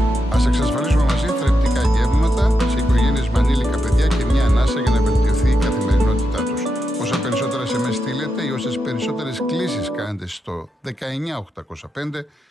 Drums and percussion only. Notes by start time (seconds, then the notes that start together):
0.15 closed hi-hat
0.34 kick, closed hi-hat
0.43 closed hi-hat
0.53 closed hi-hat
0.62 closed hi-hat
0.72 closed hi-hat
0.78 closed hi-hat
0.84 closed hi-hat
0.90 kick, open hi-hat
1.00 closed hi-hat
1.09 snare, clap, closed hi-hat
1.19 closed hi-hat
1.28 closed hi-hat
1.38 closed hi-hat
1.47 kick, closed hi-hat
1.66 closed hi-hat
1.71 closed hi-hat
1.75 closed hi-hat
1.80 closed hi-hat
1.85 kick, closed hi-hat
1.94 closed hi-hat
2.04 closed hi-hat
2.13 kick, closed hi-hat
2.23 closed hi-hat
2.27 closed hi-hat
2.32 closed hi-hat
2.37 closed hi-hat
2.41 kick
2.51 closed hi-hat
2.60 snare, clap, closed hi-hat
2.70 closed hi-hat
2.79 closed hi-hat
2.89 kick, closed hi-hat
2.98 closed hi-hat
3.17 closed hi-hat
3.36 kick, closed hi-hat
3.45 closed hi-hat
3.55 closed hi-hat
3.64 closed hi-hat
3.74 closed hi-hat
3.78 closed hi-hat
3.83 closed hi-hat
3.88 closed hi-hat
3.92 kick, open hi-hat
4.02 closed hi-hat
4.11 snare, clap, closed hi-hat
4.21 closed hi-hat
4.30 kick, closed hi-hat
4.40 closed hi-hat
4.49 kick, closed hi-hat
4.68 closed hi-hat
4.87 kick, closed hi-hat
4.96 closed hi-hat
5.06 closed hi-hat
5.15 kick, closed hi-hat
5.25 closed hi-hat
5.29 closed hi-hat
5.34 closed hi-hat
5.39 closed hi-hat
5.43 kick
5.52 closed hi-hat
5.62 snare, clap, closed hi-hat
5.72 closed hi-hat
5.81 closed hi-hat
5.91 kick, closed hi-hat
6.00 closed hi-hat
6.19 closed hi-hat
6.38 closed hi-hat
6.47 closed hi-hat
6.57 closed hi-hat
6.66 closed hi-hat
6.76 closed hi-hat
6.82 closed hi-hat
6.88 closed hi-hat
6.94 open hi-hat
7.03 closed hi-hat
7.13 snare, clap, closed hi-hat
7.23 closed hi-hat
7.32 closed hi-hat
7.42 closed hi-hat
7.51 closed hi-hat
7.70 closed hi-hat
7.75 closed hi-hat
7.79 closed hi-hat
7.84 closed hi-hat